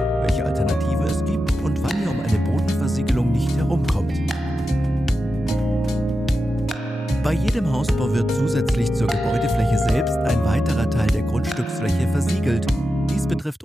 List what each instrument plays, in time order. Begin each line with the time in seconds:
Already playing: fingered electric bass A#1, tine electric piano C#3 G#3 A#3 C4 G4 G#4 A#4 D#5 F5, clean electric guitar G#3 C4 G4 A#4
0.28 fingered electric bass D2, clean electric guitar C4, kick, closed hi-hat
0.66 fingered electric bass D#2, clean electric guitar D#3 F4, tine electric piano F3, closed hi-hat
0.70 tine electric piano G#3 C#4 F4 C#5
1.08 clean electric guitar G#3, closed hi-hat
1.48 fingered electric bass D#2, clean electric guitar C#4, kick, closed hi-hat
1.87 clean electric guitar F4, finger snap, muted fingered electric bass stroke, closed hi-hat
2.28 fingered electric bass F2, tine electric piano F3 G#3, clean electric guitar C#4, closed hi-hat
2.32 tine electric piano C#4
2.68 clean electric guitar G#3, closed hi-hat
3.08 fingered electric bass C#2, clean electric guitar C#3 F4, tine electric piano F3 C4 D#4, kick, closed hi-hat
3.49 clean electric guitar G#3, closed hi-hat
3.88 fingered electric bass D#2, clean electric guitar A#3, kick, closed hi-hat
4.10 clean electric guitar C4
4.28 clean electric guitar F4, finger snap, closed hi-hat
4.67 fingered electric bass C#2, clean electric guitar C4, closed hi-hat
5.08 fingered electric bass A1, clean electric guitar G#3, kick, closed hi-hat
5.48 fingered electric bass A#1, clean electric guitar A#2 D#4, tine electric piano G#3 C#4 D#4 C5, closed hi-hat
5.88 clean electric guitar G#3, closed hi-hat
6.29 fingered electric bass A#1, clean electric guitar C#4, kick, closed hi-hat
6.69 clean electric guitar D#4, finger snap, muted fingered electric bass stroke, closed hi-hat
7.08 fingered electric bass C2, clean electric guitar C#4, closed hi-hat
7.48 clean electric guitar G#3, kick, closed hi-hat
7.88 fingered electric bass G#1, clean electric guitar G#3 A#4, tine electric piano G#3 A#3 C4 G#4, kick, closed hi-hat
8.29 tine electric piano C#3 A#4, clean electric guitar C4, closed hi-hat
8.68 fingered electric bass A#1, clean electric guitar G4, kick, closed hi-hat
9.08 tine electric piano G4 F5, clean electric guitar G#4, finger snap, closed hi-hat
9.29 clean electric guitar A#4
9.48 fingered electric bass A#1, clean electric guitar G4, closed hi-hat
9.81 tine electric piano F5
9.88 fingered electric bass D2, clean electric guitar C4, tine electric piano G4 D#5, kick, closed hi-hat
10.27 fingered electric bass D#2, clean electric guitar D#3 F4, tine electric piano F3 G#3 C#4 F4 C#5, closed hi-hat
10.66 clean electric guitar G#3, closed hi-hat
11.07 fingered electric bass D#2, clean electric guitar C#4, kick, closed hi-hat
11.47 clean electric guitar F4, muted fingered electric bass stroke, closed hi-hat
11.52 finger snap
11.87 fingered electric bass F2, clean electric guitar C#4, closed hi-hat
12.27 clean electric guitar G#3, closed hi-hat
12.67 fingered electric bass C#2, clean electric guitar C#3 F4, tine electric piano F3 C4, kick, closed hi-hat
12.71 tine electric piano D#4
13.08 clean electric guitar G#3, closed hi-hat